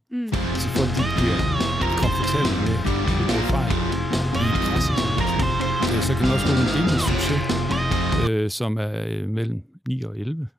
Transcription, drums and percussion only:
0.34 kick loud
0.34 ride loud
0.55 ride medium
0.76 snare loud
0.76 ride loud
0.97 ride medium
1.18 kick medium
1.18 ride loud
1.39 kick medium
1.39 snare soft
1.39 ride medium
1.60 snare loud
1.60 ride loud
1.81 kick medium
1.81 ride medium
2.03 kick loud
2.03 ride loud
2.24 ride medium
2.45 snare loud
2.45 ride loud
2.66 ride medium
2.87 kick medium
2.87 ride medium
3.08 kick medium
3.08 snare soft
3.08 ride medium
3.29 snare loud
3.29 ride medium
3.49 kick medium
3.49 ride medium
3.70 kick loud
3.70 ride loud
3.92 ride medium
4.13 snare loud
4.13 ride loud
4.34 ride medium
4.55 kick medium
4.55 ride medium
4.76 kick medium
4.76 snare soft
4.76 ride medium
4.98 snare loud
4.98 ride loud
5.18 kick medium
5.18 ride medium
5.39 kick loud
5.39 ride loud
5.61 ride medium
5.82 snare loud
5.82 ride loud
6.03 ride medium
6.24 kick medium
6.24 snare medium
6.45 snare medium
6.56 snare medium
6.66 snare medium
6.87 snare loud
6.97 snare medium
7.08 kick loud
7.08 ride medium
7.08 crash loud
7.29 ride medium
7.49 snare loud
7.49 ride medium
7.70 ride medium
7.91 kick medium
7.91 ride loud
8.12 kick medium
8.12 snare soft
8.12 ride medium

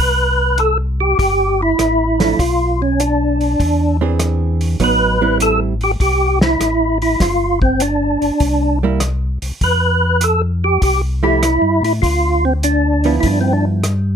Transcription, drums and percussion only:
0.58 closed hi-hat soft
1.19 kick soft
1.19 open hi-hat soft
1.79 cross-stick soft
1.79 closed hi-hat soft
2.20 snare soft
2.20 open hi-hat soft
2.39 kick soft
2.39 open hi-hat soft
3.00 closed hi-hat soft
3.41 open hi-hat soft
3.60 kick soft
3.60 open hi-hat soft
4.20 cross-stick soft
4.20 closed hi-hat soft
4.61 open hi-hat soft
4.80 kick soft
4.80 open hi-hat soft
5.40 closed hi-hat soft
5.81 open hi-hat soft
6.00 kick soft
6.00 open hi-hat soft
6.41 snare soft
6.61 cross-stick soft
6.61 closed hi-hat soft
7.02 open hi-hat soft
7.20 kick soft
7.20 snare soft
7.20 open hi-hat soft
7.62 kick soft
7.80 closed hi-hat soft
8.22 open hi-hat soft
8.40 kick soft
8.40 open hi-hat soft
9.00 cross-stick medium
9.00 closed hi-hat soft
9.42 open hi-hat soft
9.61 kick soft
9.61 open hi-hat soft
10.21 closed hi-hat soft
10.82 kick soft
10.82 open hi-hat soft
11.43 cross-stick medium
11.43 closed hi-hat soft
11.84 open hi-hat soft
12.03 kick soft
12.03 open hi-hat soft
12.63 closed hi-hat soft
13.04 open hi-hat soft
13.23 kick soft
13.23 open hi-hat soft
13.84 cross-stick medium
13.84 closed hi-hat soft

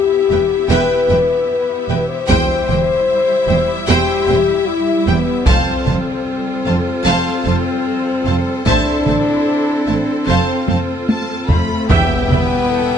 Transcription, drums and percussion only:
2.29 taiko medium
2.69 taiko mid soft
5.46 taiko loud
5.86 taiko mid soft
8.66 taiko loud
9.06 taiko mid soft
10.68 taiko high medium
11.09 taiko high medium
11.49 taiko low medium
11.90 taiko loud
12.30 taiko mid medium

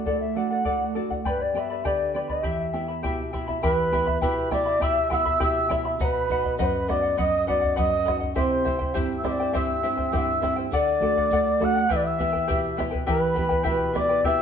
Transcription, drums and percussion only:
0.06 bombo low medium
0.65 bombo low medium
1.11 bombo low medium
1.25 bombo low medium
1.85 bombo low medium
2.29 bombo low soft
2.44 bombo low medium
3.05 bombo low medium
3.35 bombo low medium
3.49 bombo low soft
3.62 bombo low medium
3.62 shaker medium
3.92 bombo low medium
3.92 shaker medium
4.08 bombo low medium
4.22 bombo low medium
4.22 shaker medium
4.52 bombo rim medium
4.52 bombo low medium
4.52 shaker medium
4.81 bombo low medium
4.81 shaker loud
5.11 bombo low medium
5.11 shaker medium
5.26 bombo low medium
5.41 bombo low medium
5.41 shaker medium
5.71 bombo rim medium
5.71 bombo low medium
5.71 shaker medium
5.99 bombo low medium
5.99 shaker loud
6.29 bombo low medium
6.29 shaker medium
6.45 bombo low medium
6.58 bombo low medium
6.58 shaker medium
6.87 bombo rim medium
6.87 bombo low medium
6.87 shaker medium
7.17 bombo low medium
7.17 shaker medium
7.49 bombo low medium
7.64 bombo low medium
7.77 bombo low medium
7.77 shaker medium
8.05 bombo rim medium
8.05 bombo low medium
8.05 shaker medium
8.22 bombo low soft
8.35 bombo low medium
8.35 shaker medium
8.66 bombo low medium
8.66 shaker medium
8.81 bombo low medium
8.95 bombo low medium
8.95 shaker medium
9.24 bombo rim medium
9.24 bombo low medium
9.24 shaker medium
9.54 bombo low medium
9.54 shaker medium
9.84 shaker medium
9.98 bombo low medium
10.12 bombo low medium
10.12 shaker medium
10.43 bombo rim soft
10.43 bombo low soft
10.43 shaker medium
10.72 bombo low medium
10.72 shaker medium
11.02 bombo low soft
11.17 bombo low medium
11.31 bombo low medium
11.31 shaker medium
11.61 bombo rim soft
11.61 bombo low soft
11.61 shaker medium
11.90 bombo low medium
11.90 shaker medium
12.19 bombo low medium
12.19 shaker medium
12.35 bombo low medium
12.48 bombo low medium
12.48 shaker medium
12.77 bombo rim medium
12.77 bombo low medium
12.77 shaker medium
12.95 bombo low medium
13.09 bombo low medium
13.37 bombo low medium
13.52 bombo low medium
13.65 bombo low medium
13.96 bombo rim medium
13.96 bombo low medium
14.24 bombo low medium

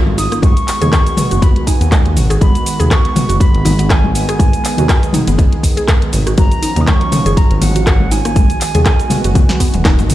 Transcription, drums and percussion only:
0.07 high conga loud
0.18 open hi-hat medium
0.18 shaker loud
0.32 cross-stick medium
0.32 closed hi-hat soft
0.32 shaker soft
0.42 kick loud
0.42 closed hi-hat medium
0.42 high conga loud
0.42 shaker medium
0.57 closed hi-hat soft
0.57 shaker soft
0.68 clap medium
0.68 open hi-hat medium
0.68 shaker loud
0.82 closed hi-hat soft
0.82 mid tom medium
0.82 high conga medium
0.82 shaker soft
0.93 kick loud
0.93 cross-stick loud
0.93 clap loud
0.93 closed hi-hat medium
0.93 shaker medium
1.07 closed hi-hat soft
1.07 shaker soft
1.17 mid tom medium
1.17 open hi-hat medium
1.17 high conga loud
1.17 shaker loud
1.31 closed hi-hat soft
1.31 shaker soft
1.42 kick loud
1.42 closed hi-hat medium
1.42 high conga medium
1.42 low conga medium
1.42 shaker medium
1.56 closed hi-hat soft
1.67 kick medium
1.67 open hi-hat medium
1.67 shaker loud
1.81 closed hi-hat soft
1.81 shaker soft
1.92 kick loud
1.92 cross-stick loud
1.92 clap loud
1.92 closed hi-hat medium
1.92 shaker medium
2.06 closed hi-hat soft
2.17 mid tom medium
2.17 open hi-hat medium
2.17 shaker loud
2.31 cross-stick medium
2.31 closed hi-hat soft
2.31 shaker soft
2.41 kick loud
2.41 closed hi-hat medium
2.41 high conga loud
2.41 shaker medium
2.55 closed hi-hat soft
2.55 shaker soft
2.66 open hi-hat medium
2.66 shaker loud
2.80 closed hi-hat soft
2.80 mid tom medium
2.80 shaker soft
2.91 kick loud
2.91 cross-stick loud
2.91 clap loud
2.91 closed hi-hat medium
2.91 shaker medium
3.05 closed hi-hat soft
3.16 mid tom medium
3.16 open hi-hat medium
3.16 high conga medium
3.16 low conga medium
3.16 shaker medium
3.30 closed hi-hat soft
3.30 shaker soft
3.40 kick loud
3.40 closed hi-hat medium
3.40 high conga medium
3.40 shaker medium
3.55 closed hi-hat soft
3.65 open hi-hat medium
3.65 high conga medium
3.65 low conga medium
3.65 shaker medium
3.79 closed hi-hat soft
3.79 shaker soft
3.90 kick loud
3.90 cross-stick loud
3.90 clap loud
3.90 closed hi-hat medium
3.90 shaker medium
4.04 high conga medium
4.15 open hi-hat medium
4.15 shaker medium
4.29 cross-stick medium
4.29 closed hi-hat soft
4.29 shaker soft
4.39 kick loud
4.39 closed hi-hat medium
4.39 high conga medium
4.39 shaker medium
4.53 closed hi-hat soft
4.53 shaker soft
4.65 clap medium
4.65 open hi-hat medium
4.65 shaker medium
4.77 closed hi-hat soft
4.77 mid tom medium
4.77 high conga medium
4.77 shaker soft
4.89 kick loud
4.89 cross-stick loud
4.89 clap loud
4.89 closed hi-hat medium
4.89 shaker medium
5.03 closed hi-hat soft
5.03 shaker soft
5.13 mid tom medium
5.13 open hi-hat medium
5.13 high conga medium
5.13 shaker medium
5.27 closed hi-hat medium
5.27 shaker soft
5.38 kick loud
5.38 closed hi-hat medium
5.38 high conga medium
5.38 low conga medium
5.38 shaker medium
5.52 closed hi-hat soft
5.63 kick medium
5.63 open hi-hat medium
5.63 shaker medium
5.77 closed hi-hat soft
5.77 shaker soft
5.88 kick loud
5.88 cross-stick loud
5.88 clap loud
5.88 closed hi-hat medium
5.88 shaker medium
6.02 closed hi-hat soft
6.13 mid tom medium
6.13 open hi-hat medium
6.13 shaker medium
6.27 cross-stick medium
6.27 closed hi-hat soft
6.27 shaker soft
6.38 kick loud
6.38 closed hi-hat medium
6.38 high conga loud
6.38 shaker medium
6.51 closed hi-hat soft
6.51 shaker soft
6.63 open hi-hat loud
6.63 shaker medium
6.76 closed hi-hat soft
6.76 mid tom medium
6.76 shaker soft
6.87 kick loud
6.87 cross-stick loud
6.87 clap loud
6.87 closed hi-hat medium
6.87 shaker soft
7.01 closed hi-hat soft
7.12 mid tom medium
7.12 open hi-hat medium
7.12 high conga medium
7.12 low conga medium
7.12 shaker medium
7.26 closed hi-hat soft
7.26 shaker soft
7.37 kick loud
7.37 closed hi-hat medium
7.37 high conga medium
7.37 shaker soft
7.51 closed hi-hat soft
7.61 open hi-hat medium
7.61 high conga medium
7.61 low conga medium
7.61 shaker medium
7.76 closed hi-hat medium
7.76 shaker soft
7.87 kick loud
7.87 cross-stick loud
7.87 clap loud
7.87 closed hi-hat medium
7.87 shaker medium
8.00 high conga loud
8.11 open hi-hat medium
8.11 shaker medium
8.25 cross-stick medium
8.25 closed hi-hat soft
8.25 shaker soft
8.36 kick loud
8.36 closed hi-hat medium
8.36 high conga loud
8.36 shaker medium
8.50 closed hi-hat soft
8.50 shaker soft
8.61 clap medium
8.61 open hi-hat loud
8.61 shaker medium
8.75 closed hi-hat soft
8.75 mid tom medium
8.75 high conga medium
8.75 shaker soft
8.86 kick loud
8.86 cross-stick loud
8.86 clap loud
8.86 closed hi-hat medium
8.86 shaker medium
8.99 closed hi-hat soft
8.99 shaker soft
9.10 mid tom medium
9.10 open hi-hat medium
9.10 high conga medium
9.10 low conga medium
9.10 shaker medium
9.24 closed hi-hat soft
9.24 shaker soft
9.34 kick loud
9.34 closed hi-hat medium
9.34 high tom medium
9.34 high conga medium
9.34 low conga medium
9.34 shaker medium
9.49 snare medium
9.49 closed hi-hat soft
9.49 shaker soft
9.60 kick medium
9.60 open hi-hat loud
9.60 shaker medium
9.74 closed hi-hat soft
9.74 mid tom medium
9.74 shaker soft
9.85 kick loud
9.85 cross-stick loud
9.85 snare medium
9.85 clap loud
9.85 closed hi-hat medium
9.85 shaker medium
9.99 closed hi-hat soft
9.99 shaker soft
10.10 mid tom loud
10.10 open hi-hat medium
10.10 high conga medium
10.10 shaker medium

